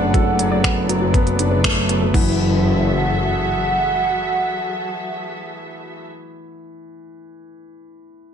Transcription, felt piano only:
Already playing: F#3 A3 B3 D4
0.14 A4
0.39 F#3
0.64 B3
0.89 F#3
1.14 B3
1.39 D4
1.64 A3
1.89 B3
2.14 E3

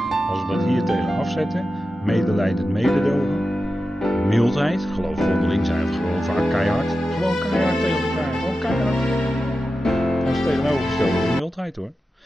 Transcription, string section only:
5.59 G4
5.98 B3 D4 G#4
7.15 B4
7.54 C4 A4
8.33 A4
8.71 C#4 E4 A#4
10.26 G4
10.65 C4 E4 A4

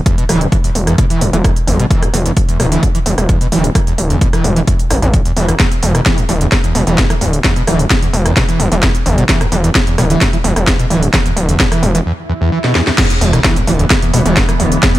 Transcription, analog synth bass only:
0.29 D1
0.75 E1
1.21 E1
1.33 E1
1.67 G1
2.14 E1
2.60 D1
3.06 E1
3.18 E1
3.52 D1
3.98 D1
4.44 E1
4.91 A1
5.02 A1
5.37 E1
5.83 E1
6.29 D1
6.75 E1
6.87 E1
7.21 D1
7.67 D1
8.13 E1
8.60 E1
8.72 E1
9.06 G1
9.52 E1
9.98 D1
10.44 E1
10.56 E1
10.90 D1
11.37 D1
11.83 E1
13.21 E1
13.67 D1
14.14 E1
14.26 E1
14.60 D1

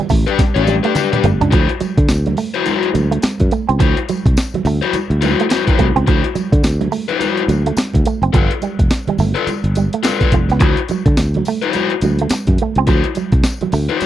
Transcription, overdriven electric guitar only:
0.27 D4 G4 B4
0.55 D4 G4 D5
0.83 D4 G4 B4
0.95 D4 G4 B4
1.12 D4 G4 B4
1.51 E4 F#4 C5
2.54 E4 F#4 C5
2.65 E4 F#4 C5
3.79 E4 F#4 C5
4.81 E4 F#4 C5
5.21 E4 F#4 C5
5.49 E4 F#4 C5
5.67 E4 F#4 C5
6.07 E4 F#4 C5
7.08 E4 F#4 C5
7.19 E4 F#4 C5
8.33 F4 A4 B4
9.34 F4 A4 B4
10.03 F4 A4 B4
10.20 F4 A4 B4
10.60 E4 F#4 C5
11.62 E4 F#4 C5
11.73 E4 F#4 C5
12.87 E4 F#4 C5
13.89 E4 F#4 C5

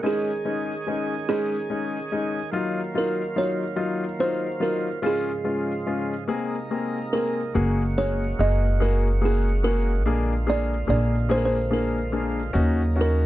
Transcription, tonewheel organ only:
0.02 D#3 G#3 C#4 G#4
2.51 F#3 A#3 F4
5.03 G#2 C#3 F3 G#3
6.30 C3 A#3 D#4
7.55 C#3 F#4
10.06 D3 A#3 F4
12.55 C#3 F#3 D#4

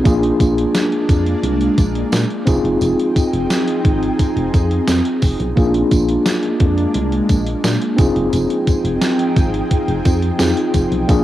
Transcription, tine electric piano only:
0.04 A#3 D4 F4 G#4
2.46 C4 D#4 F4 G#4
5.56 A#3 D4 F4 G#4
7.96 C4 D#4 F4 G#4
10.39 C4 D#4 F4 G#4
11.07 A#3 D4 F4 G#4

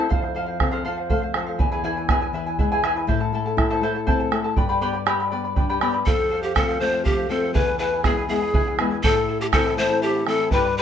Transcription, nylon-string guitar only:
0.11 F2
0.36 F3
0.62 C4
0.87 F3
1.10 A3
1.35 F3
1.59 E2
1.83 E3
2.08 B3
2.33 E3
2.59 G#3
2.83 E3
3.07 A2
3.33 A3
3.57 E4
3.81 A3
4.07 C4
4.31 A3
4.57 G2
4.81 B3
5.07 G4
5.32 B3
5.57 D4
5.82 B3
6.06 F2
6.55 F3 A3 C4
6.81 F3 A3 C4
7.29 F3 A3 C4
7.55 E2
8.04 E3 G#3 B3
8.29 E3 G#3 B3
8.79 E3 G#3 B3
9.04 A2
9.53 E3 A3 C4
9.79 E3 A3 C4
10.27 E3 A3 C4
10.52 G2

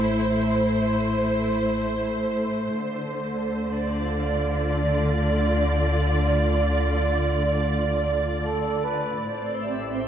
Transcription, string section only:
Already playing: A2 A3 E4 C5
2.74 D3
3.71 D5
3.91 F4
9.21 A2

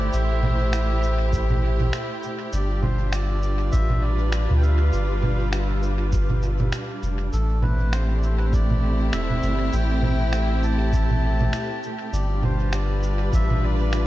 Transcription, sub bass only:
0.13 A1
2.53 G1
3.73 A1
4.50 D2
4.93 G1
7.02 F1
7.33 A1
9.13 E1
9.43 G1
9.73 A1
12.13 G1
13.33 A1

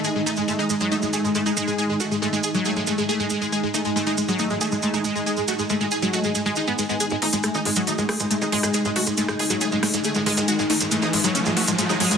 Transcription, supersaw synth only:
0.05 G#4
0.16 G#3
0.26 D#4
0.37 G#3
0.48 G#3
0.59 D#4
0.70 G#3
0.81 G#3
0.92 D#4
1.02 G#3
1.13 G#4
1.24 G#3
1.35 G#3
1.46 D#4
1.57 G#3
1.68 G#3
1.79 G#4
1.89 G#3
2.00 F#4
2.11 G#3
2.22 G#3
2.33 G#3
2.44 G#4
2.55 G#3
2.65 G#4
2.76 G#3
2.87 G#3
2.98 G#3
3.09 G#4
3.20 G#3
3.31 G#3
3.42 G#3
3.52 G#4
3.63 G#3
3.74 D#4
3.85 G#3
3.96 G#3
4.07 D#4
4.18 G#3
4.28 G#3
4.39 D#4
4.50 G#3
4.61 G#4
4.72 G#3
4.83 G#3
4.94 D#4
5.05 G#3
5.15 G#3
5.26 G#4
5.37 G#3
5.48 F#4
5.59 G#3
5.70 G#3
5.81 G#3
5.92 G#4
6.02 G#3
6.13 F#4
6.24 G#3
6.35 G#3
6.46 G#3
6.57 D#4
6.68 G#3
6.79 G#3
6.89 G#3
7.00 G#4
7.11 G#3
7.22 D#4
7.33 G#3
7.44 G#3
7.55 D#4
7.65 G#3
7.76 G#3
7.87 D#4
7.98 G#3
8.09 G#4
8.20 G#3
8.31 G#3
8.42 D#4
8.52 G#3
8.63 G#3
8.74 G#4
8.85 G#3
8.96 F#4
9.07 G#3
9.18 G#3
9.28 G#3
9.39 G#4
9.50 G#3
9.61 G#4
9.72 G#3
9.83 G#3
9.94 G#3
10.05 G#4
10.15 G#3
10.26 G#3
10.37 G#3
10.48 F#4
10.59 G#3
10.70 D#4
10.81 G#3
10.92 G#3
11.02 D#4
11.13 G#3
11.24 G#3
11.35 C#4
11.46 G#3
11.57 F#4
11.68 G#3
11.78 G#3
11.89 D#4
12.00 G#3
12.11 G#3

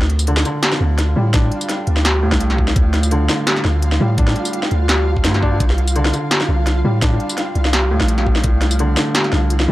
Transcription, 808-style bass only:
Already playing: D2
0.81 D2
1.16 A2
1.87 D2
2.23 D#2
2.32 C2
2.76 D2
3.65 D2
4.00 A2
4.72 D2
5.25 G2
5.60 C2
6.49 C2
6.84 A2
7.56 C2
7.91 D2
8.01 A#1
8.44 C2
9.33 C2
9.68 A2

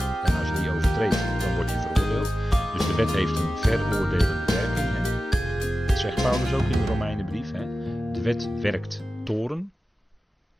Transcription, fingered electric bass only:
Already playing: C2
0.27 D#2
1.12 A#1
1.96 G#1
2.80 D#2
3.64 G1
4.48 A#1
5.33 F1
6.17 C2

